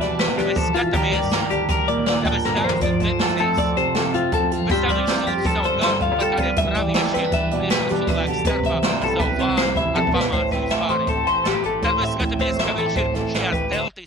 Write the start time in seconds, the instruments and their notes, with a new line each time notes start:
Already playing: clean electric guitar E3 G3 D4 G4 B4
0.00 clean electric guitar B2 D5, snare, closed hi-hat
0.11 fingered electric bass E2
0.19 clean electric guitar B4, snare, closed hi-hat
0.37 fingered electric bass E2, clean electric guitar D4 G4, snare, closed hi-hat
0.56 fingered electric bass E2, clean electric guitar F3 A4, kick, closed hi-hat
0.75 clean electric guitar E3 F4, closed hi-hat
0.86 fingered electric bass E2
0.93 fingered electric bass D#2, clean electric guitar D#3 G3 D4 G4 A#4, kick, closed hi-hat
1.12 clean electric guitar D5, kick, snare, closed hi-hat
1.23 fingered electric bass G2
1.31 clean electric guitar G3 A#4, snare, closed hi-hat
1.50 fingered electric bass D2, clean electric guitar D4 G4, closed hi-hat
1.69 fingered electric bass D2, clean electric guitar A#4, kick, closed hi-hat
1.88 clean electric guitar A#2 D5, closed hi-hat
1.98 fingered electric bass D#2
2.06 fingered electric bass D#2, clean electric guitar D5, snare, closed hi-hat
2.25 fingered electric bass A2, clean electric guitar D4 G5, kick, snare, closed hi-hat
2.44 fingered electric bass G2, clean electric guitar D3 A#4, snare
2.56 mid tom
2.64 fingered electric bass F2, clean electric guitar D#3 C5
2.69 floor tom
2.81 fingered electric bass F2, clean electric guitar F3 D5, kick, closed hi-hat
3.00 clean electric guitar C5, kick, closed hi-hat
3.11 fingered electric bass F2
3.19 clean electric guitar A3 A4, snare, closed hi-hat
3.37 fingered electric bass F2, clean electric guitar C4 A4, closed hi-hat
3.57 fingered electric bass F2, clean electric guitar A4 D5, kick, closed hi-hat
3.77 clean electric guitar C3 C5, closed hi-hat
3.86 fingered electric bass F2
3.95 clean electric guitar A4, snare, closed hi-hat
4.14 fingered electric bass F2, clean electric guitar C4 F4, closed hi-hat
4.32 fingered electric bass F2, clean electric guitar F3 A4, kick, closed hi-hat
4.51 clean electric guitar F4, closed hi-hat
4.61 fingered electric bass F2
4.69 fingered electric bass G2, clean electric guitar G3 C4 F4 G4 C5, kick, closed hi-hat
4.89 clean electric guitar D5, kick, closed hi-hat
4.98 fingered electric bass C3
5.07 clean electric guitar C4 C5, snare, closed hi-hat
5.26 fingered electric bass F2, clean electric guitar F4 G4, closed hi-hat
5.45 fingered electric bass F2, clean electric guitar A4, kick, closed hi-hat
5.64 clean electric guitar D3 C5, closed hi-hat
5.74 fingered electric bass G2
5.81 fingered electric bass G2, clean electric guitar C5, snare, closed hi-hat
6.01 clean electric guitar F4 F5, kick, closed hi-hat
6.12 fingered electric bass C3
6.20 clean electric guitar G3 A4, closed hi-hat
6.37 fingered electric bass C3, clean electric guitar B4, kick, closed hi-hat
6.56 fingered electric bass E2, clean electric guitar E3 E5, kick, closed hi-hat
6.74 clean electric guitar D5, kick, closed hi-hat
6.86 fingered electric bass E2
6.94 clean electric guitar G3 A4, snare, closed hi-hat
7.14 fingered electric bass E2, clean electric guitar C4 B4, snare, closed hi-hat
7.24 clean electric guitar D4
7.32 fingered electric bass E2, clean electric guitar B4 E5, kick, closed hi-hat
7.51 clean electric guitar B2 D5, closed hi-hat
7.62 fingered electric bass E2
7.70 clean electric guitar B4, snare, closed hi-hat
7.89 fingered electric bass E2, clean electric guitar D4 G4, snare, closed hi-hat
8.07 fingered electric bass E2, clean electric guitar E3 B4, kick, snare, closed hi-hat
8.26 clean electric guitar D3 G4, closed hi-hat
8.38 fingered electric bass E2
8.45 fingered electric bass C2, clean electric guitar C3 B4, kick, closed hi-hat
8.64 clean electric guitar E5, kick, closed hi-hat
8.74 fingered electric bass E2
8.82 clean electric guitar G3 C5, snare, closed hi-hat
9.01 fingered electric bass B1, clean electric guitar E4 A4, closed hi-hat
9.19 fingered electric bass B1, clean electric guitar B4, kick, closed hi-hat
9.37 clean electric guitar C3 C5, closed hi-hat
9.48 fingered electric bass C2
9.57 fingered electric bass C2, clean electric guitar C5, snare, closed hi-hat
9.76 clean electric guitar E4 E5, kick, snare, closed hi-hat
9.85 fingered electric bass E2
9.95 clean electric guitar C3 A4, high tom
10.07 kick
10.14 fingered electric bass E2, clean electric guitar B2 B4
10.20 snare
10.32 fingered electric bass A1, clean electric guitar A2 C5, kick, closed hi-hat
10.51 clean electric guitar C4 B4, kick, snare, closed hi-hat
10.70 clean electric guitar A3 E5, snare, closed hi-hat
10.89 fingered electric bass E2, clean electric guitar G4 C5, closed hi-hat
11.07 fingered electric bass A1, clean electric guitar A4, kick, closed hi-hat
11.26 fingered electric bass A1, clean electric guitar E3 C5, closed hi-hat
11.44 fingered electric bass A1, clean electric guitar G4 A4, snare, closed hi-hat
11.54 clean electric guitar B4
11.63 fingered electric bass A1, clean electric guitar G4 A4, closed hi-hat
11.82 clean electric guitar A2 C5, kick, closed hi-hat
12.00 fingered electric bass A2, clean electric guitar C4 E5, closed hi-hat
12.19 fingered electric bass A1, clean electric guitar A2, kick, closed hi-hat
12.39 clean electric guitar C4 C5, kick, closed hi-hat
12.57 clean electric guitar A3 E5, snare, closed hi-hat
12.78 fingered electric bass E2, clean electric guitar E4 A4, closed hi-hat
12.86 clean electric guitar G4
12.95 fingered electric bass A1, clean electric guitar C5, kick, closed hi-hat
13.14 fingered electric bass A1, clean electric guitar E3 A4, snare, closed hi-hat
13.34 fingered electric bass A1, clean electric guitar B4, snare, closed hi-hat
13.52 fingered electric bass A1, clean electric guitar G4 B4, kick, closed hi-hat
13.71 clean electric guitar D3 C5, closed hi-hat